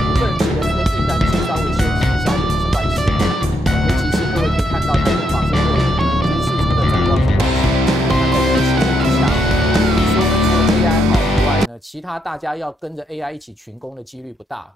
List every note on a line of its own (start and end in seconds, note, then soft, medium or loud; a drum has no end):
0.00 0.13 D1 medium
0.00 0.15 D2 medium
0.00 0.35 D5 loud
0.15 0.26 C2 medium
0.15 0.27 C3 medium
0.15 kick medium
0.15 closed hi-hat soft
0.27 0.38 D1 medium
0.27 0.39 D2 medium
0.39 0.50 D1 medium
0.39 0.50 D2 medium
0.39 snare loud
0.39 closed hi-hat medium
0.51 0.62 D1 medium
0.51 0.62 D2 medium
0.62 0.84 D1 medium
0.62 0.81 D2 medium
0.62 1.83 E5 medium
0.62 closed hi-hat soft
0.86 kick medium
0.86 closed hi-hat medium
0.97 1.08 D1 medium
0.97 1.09 D2 medium
1.09 1.20 D1 medium
1.09 1.20 D2 medium
1.09 closed hi-hat medium
1.21 1.31 D1 medium
1.21 1.32 D2 medium
1.21 kick medium
1.31 1.43 F1 medium
1.31 1.44 F2 medium
1.31 snare loud
1.31 closed hi-hat medium
1.45 muted picked electric bass stroke soft
1.45 muted overdriven electric guitar stroke medium
1.55 1.66 D1 medium
1.55 1.66 D2 medium
1.55 closed hi-hat medium
1.67 1.78 D1 medium
1.67 1.78 D2 medium
1.79 2.01 D1 medium
1.79 2.02 D2 medium
1.79 2.01 F#5 loud
1.79 kick medium
1.79 closed hi-hat medium
2.03 2.13 C2 medium
2.03 2.14 C3 loud
2.03 2.27 F#5 medium
2.03 kick medium
2.03 closed hi-hat medium
2.14 2.25 D1 medium
2.14 2.25 D2 medium
2.26 2.36 D1 medium
2.26 2.36 D2 medium
2.26 2.74 D5 medium
2.26 snare loud
2.26 closed hi-hat medium
2.36 2.47 D1 medium
2.36 2.48 D2 medium
2.48 2.70 D1 medium
2.48 2.68 D2 medium
2.48 closed hi-hat medium
2.73 2.98 E5 medium
2.73 kick medium
2.73 closed hi-hat medium
2.84 2.95 D1 medium
2.84 2.95 D2 medium
2.95 3.07 D1 medium
2.95 3.06 D2 medium
2.95 3.41 D5 medium
2.95 closed hi-hat medium
3.08 3.18 D1 medium
3.08 3.19 D2 medium
3.08 kick medium
3.18 3.30 F1 medium
3.18 3.31 F2 medium
3.18 snare medium
3.18 closed hi-hat medium
3.31 muted picked electric bass stroke soft
3.31 muted overdriven electric guitar stroke soft
3.42 3.53 D1 medium
3.42 3.52 D2 medium
3.42 closed hi-hat medium
3.53 3.65 D1 medium
3.53 3.65 D2 medium
3.66 3.88 D1 medium
3.66 3.89 D2 medium
3.66 4.39 F#5 loud
3.66 kick medium
3.66 closed hi-hat medium
3.89 3.99 C2 medium
3.89 4.01 C3 medium
3.89 kick medium
3.89 closed hi-hat soft
4.00 4.12 D1 medium
4.00 4.12 D2 medium
4.12 4.22 D1 medium
4.12 4.23 D2 medium
4.12 snare loud
4.12 closed hi-hat medium
4.22 4.34 D1 medium
4.22 4.35 D2 medium
4.35 4.57 D1 medium
4.35 4.55 D2 medium
4.35 5.53 E5 medium
4.35 closed hi-hat soft
4.59 kick medium
4.59 closed hi-hat medium
4.71 4.82 D1 medium
4.71 4.81 D2 medium
4.82 4.94 D1 medium
4.82 4.94 D2 medium
4.82 closed hi-hat soft
4.94 5.05 D1 medium
4.94 5.05 D2 medium
4.94 kick medium
5.05 5.17 F1 medium
5.05 5.17 F2 medium
5.05 snare loud
5.05 closed hi-hat medium
5.17 muted picked electric bass stroke soft
5.17 muted overdriven electric guitar stroke medium
5.29 5.40 D1 medium
5.29 5.41 D2 medium
5.29 closed hi-hat medium
5.40 5.52 D1 medium
5.40 5.52 D2 medium
5.52 5.75 D1 medium
5.52 5.76 D2 medium
5.52 5.75 D5 medium
5.52 snare medium
5.76 5.88 C2 medium
5.76 5.88 C3 medium
5.76 5.99 D5 medium
5.76 snare soft
5.88 6.00 D1 medium
5.88 6.00 D2 medium
5.99 6.11 D1 medium
5.99 6.11 D2 medium
5.99 6.22 C#5 medium
5.99 high tom medium
6.11 6.23 D1 medium
6.11 6.23 D2 medium
6.22 6.45 D1 medium
6.22 6.43 D2 medium
6.22 7.13 D5 medium
6.22 high tom medium
6.47 mid tom medium
6.58 6.70 D1 medium
6.58 6.70 D2 medium
6.58 mid tom medium
6.71 6.81 D1 medium
6.71 6.82 D2 medium
6.71 mid tom medium
6.81 6.93 D1 medium
6.81 6.94 D2 medium
6.81 mid tom medium
6.93 7.15 F1 medium
6.93 7.17 F2 medium
6.93 mid tom medium
7.06 floor tom medium
7.16 7.29 C2 medium
7.16 7.28 C3 medium
7.16 floor tom medium
7.28 7.40 G1 medium
7.28 7.40 G2 medium
7.28 floor tom medium
7.40 7.62 C2 medium
7.40 8.09 C3 medium
7.40 7.64 C3 medium
7.40 7.64 E3 medium
7.40 8.09 G3 medium
7.40 7.61 G3 medium
7.40 8.10 C4 medium
7.40 7.63 C4 medium
7.40 8.10 E4 medium
7.40 7.64 E4 medium
7.40 7.64 G4 medium
7.40 8.09 G4 medium
7.40 8.08 C5 medium
7.40 7.65 C5 medium
7.40 kick loud
7.40 crash loud
7.62 7.86 C2 medium
7.62 7.75 G3 medium
7.62 7.76 C4 medium
7.62 7.75 E4 medium
7.62 7.88 G4 medium
7.62 7.74 C5 medium
7.62 kick medium
7.62 open hi-hat soft
7.75 7.86 G3 soft
7.75 7.86 C4 soft
7.75 7.87 E4 medium
7.75 7.87 C5 medium
7.86 8.10 C2 medium
7.86 8.22 C3 medium
7.86 8.22 E3 medium
7.86 8.22 G3 loud
7.86 8.21 C4 medium
7.86 8.20 E4 medium
7.86 8.56 G4 medium
7.86 8.19 C5 medium
7.86 snare loud
7.86 open hi-hat medium
8.10 8.33 C2 medium
8.10 9.27 C3 medium
8.10 9.27 G3 medium
8.10 9.27 C4 medium
8.10 9.27 E4 medium
8.10 9.26 G4 medium
8.10 9.26 C5 medium
8.10 8.31 C5 medium
8.10 kick medium
8.10 open hi-hat medium
8.20 8.46 G3 soft
8.20 8.45 C4 soft
8.20 8.44 E4 soft
8.20 8.43 C5 soft
8.32 8.57 C2 medium
8.32 8.58 C5 medium
8.32 open hi-hat medium
8.44 8.55 G3 soft
8.44 8.56 C4 soft
8.44 8.57 E4 soft
8.44 8.57 C5 soft
8.55 8.69 G3 medium
8.55 8.67 C4 medium
8.55 8.67 E4 medium
8.55 8.80 G4 medium
8.55 8.65 C5 medium
8.55 8.77 G5 medium
8.55 open hi-hat medium
8.59 8.80 C2 medium
8.66 8.78 G3 soft
8.66 8.79 C4 soft
8.66 8.79 E4 soft
8.66 8.80 C5 medium
8.78 9.03 C3 medium
8.78 9.04 E3 medium
8.78 9.01 G3 medium
8.78 9.03 C4 medium
8.78 9.04 E4 medium
8.78 9.02 G4 loud
8.78 9.04 C5 medium
8.78 9.03 F#5 loud
8.78 open hi-hat medium
8.82 9.04 C2 medium
8.82 snare medium
9.00 9.15 G3 medium
9.00 9.26 G4 medium
9.00 9.26 E5 loud
9.04 9.27 C#2 medium
9.04 9.16 C4 medium
9.04 9.15 E4 medium
9.04 9.14 C5 medium
9.04 open hi-hat medium
9.15 9.26 G3 soft
9.15 9.28 C4 soft
9.15 9.28 E4 soft
9.15 9.27 C5 soft
9.23 9.74 D2 medium
9.23 9.96 D2 medium
9.23 9.71 A2 loud
9.23 9.51 D3 medium
9.23 9.48 A3 medium
9.23 9.93 F#5 loud
9.28 9.50 D1 medium
9.28 9.96 A2 medium
9.28 9.97 D3 medium
9.28 9.96 A3 medium
9.28 9.50 D4 medium
9.28 9.50 F#4 medium
9.28 9.95 F#4 medium
9.28 9.51 D5 medium
9.28 kick loud
9.28 open hi-hat medium
9.49 9.73 D1 medium
9.49 9.72 D3 medium
9.49 9.62 A3 medium
9.49 9.63 D4 medium
9.49 9.62 F#4 medium
9.49 9.60 D5 medium
9.49 kick medium
9.49 open hi-hat soft
9.61 9.73 D4 soft
9.61 9.74 F#4 medium
9.61 9.74 D5 soft
9.73 9.96 D1 medium
9.73 10.67 A2 medium
9.73 10.09 D3 medium
9.73 10.09 A3 medium
9.73 10.09 D4 medium
9.73 10.08 F#4 medium
9.73 10.07 D5 medium
9.73 snare loud
9.73 open hi-hat medium
9.93 11.12 F#4 medium
9.93 10.22 E5 loud
9.97 10.20 D1 medium
9.97 11.13 D2 medium
9.97 11.14 A2 medium
9.97 11.13 D3 medium
9.97 11.13 A3 medium
9.97 kick medium
9.97 open hi-hat medium
10.08 10.34 D4 soft
10.08 10.33 F#4 soft
10.08 10.32 D5 soft
10.19 10.43 D1 medium
10.19 10.63 D5 medium
10.19 open hi-hat medium
10.33 10.43 D4 soft
10.33 10.44 F#4 medium
10.33 10.44 D5 soft
10.43 10.66 D1 medium
10.43 10.66 D3 medium
10.43 10.56 A3 medium
10.43 10.56 D4 medium
10.43 10.56 F#4 medium
10.43 10.55 D5 medium
10.43 open hi-hat medium
10.56 10.68 D4 soft
10.56 10.68 F#4 soft
10.56 10.68 D5 soft
10.67 10.89 D1 medium
10.67 11.13 D2 medium
10.67 11.13 A2 medium
10.67 10.91 D3 medium
10.67 10.89 A3 medium
10.67 10.91 D4 medium
10.67 10.91 F#4 medium
10.67 10.92 D5 medium
10.67 snare loud
10.67 open hi-hat medium
10.90 11.13 F#1 medium
10.90 11.13 D3 medium
10.90 11.02 A3 medium
10.90 11.03 D4 medium
10.90 11.02 F#4 medium
10.90 11.00 D5 medium
10.90 open hi-hat medium
11.01 11.13 D4 soft
11.01 11.15 F#4 soft
11.01 11.14 D5 medium
11.13 11.36 G1 medium
11.13 11.65 G2 medium
11.13 11.61 G2 medium
11.13 11.65 D3 medium
11.13 11.61 D3 medium
11.13 11.35 G3 medium
11.13 11.65 G3 medium
11.13 11.65 B3 medium
11.13 11.38 B3 loud
11.13 11.37 D4 medium
11.13 11.65 D4 medium
11.13 11.38 G4 medium
11.13 11.65 G4 medium
11.13 11.38 B4 loud
11.13 kick loud
11.13 open hi-hat medium
11.36 11.60 G1 medium
11.36 11.49 G3 medium
11.36 11.59 B3 medium
11.36 11.49 D4 medium
11.36 11.49 G4 medium
11.36 11.47 B4 medium
11.36 kick medium
11.36 open hi-hat soft
11.49 11.60 D4 soft
11.49 11.61 G4 soft
11.49 11.61 B4 medium
11.61 11.65 G1 medium
11.61 11.65 G3 medium
11.61 11.65 B3 medium
11.61 11.65 D4 medium
11.61 11.65 G4 loud
11.61 open hi-hat medium